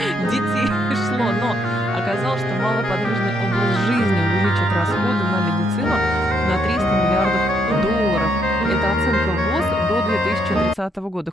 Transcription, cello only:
0.00 0.24 C#3 medium
0.27 1.21 G#2 medium
1.19 2.12 A#2 medium
2.13 3.04 C3 medium
3.06 3.97 A#2 medium
3.99 4.90 G2 medium
4.92 5.83 G#2 medium
5.86 6.77 D#2 medium
6.78 7.70 C2 medium
7.72 8.64 C#2 medium
8.66 9.58 D#2 medium
9.60 10.57 F#2 medium
10.55 10.74 D#2 medium

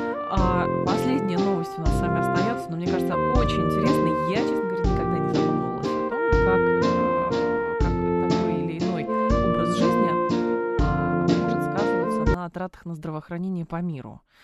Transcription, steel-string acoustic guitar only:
0.00 0.11 A#3 medium
0.00 0.11 D4 soft
0.00 0.12 F4 medium
0.87 1.10 C4 medium
0.87 1.11 F4 medium
0.87 1.11 G4 medium
1.37 1.60 C4 medium
1.37 1.60 F4 medium
1.37 1.60 G4 medium
2.36 2.59 C4 medium
2.36 2.59 F4 medium
2.36 2.60 G4 medium
2.86 3.09 C4 medium
2.86 3.09 F4 medium
2.86 3.09 G4 medium
3.85 4.09 A#3 medium
3.85 4.09 D#4 medium
3.85 4.09 G4 medium
4.34 4.58 A#3 medium
4.34 4.58 D#4 medium
4.34 4.58 G4 medium
5.33 5.57 A#3 medium
5.33 5.57 D#4 medium
5.33 5.57 G4 medium
5.82 6.06 A#3 medium
5.82 6.07 D#4 soft
5.82 6.07 G4 medium
6.81 7.05 A#3 medium
6.81 7.05 D4 medium
6.81 7.05 F4 medium
7.30 7.54 A#3 medium
7.30 7.54 D4 medium
7.30 7.54 F4 medium
8.31 8.54 A3 medium
8.31 8.54 C4 medium
8.31 8.54 F4 medium
8.80 9.04 A3 medium
8.80 9.04 C4 medium
8.80 9.04 F4 medium
9.80 10.04 A#3 medium
9.80 10.04 D4 medium
9.80 10.04 F4 medium
10.30 10.53 A#3 medium
10.30 10.53 D4 soft
10.30 10.54 F4 medium
11.29 11.52 A#3 medium
11.29 11.52 D4 medium
11.29 11.52 F4 medium
11.78 12.01 A#3 medium
11.78 12.01 D4 medium
11.78 12.01 F4 medium

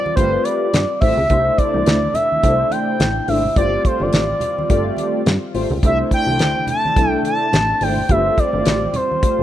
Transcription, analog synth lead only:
0.00 0.14 D5 loud
0.16 0.45 C5 loud
0.44 1.00 D5 medium
1.01 1.59 E5 loud
1.58 2.16 D5 loud
2.14 2.73 E5 loud
2.71 3.30 G5 loud
3.28 3.57 E5 medium
3.57 3.83 D5 loud
3.83 4.03 C5 medium
3.83 3.88 D5 medium
4.02 5.15 D5 loud
5.86 5.98 E5 loud
6.14 6.65 G5 loud
6.70 7.10 A5 loud
7.10 7.22 G5 loud
7.26 7.84 A5 loud
7.83 8.12 G5 loud
8.11 8.40 E5 loud
8.39 8.97 D5 loud
8.95 9.42 C5 medium

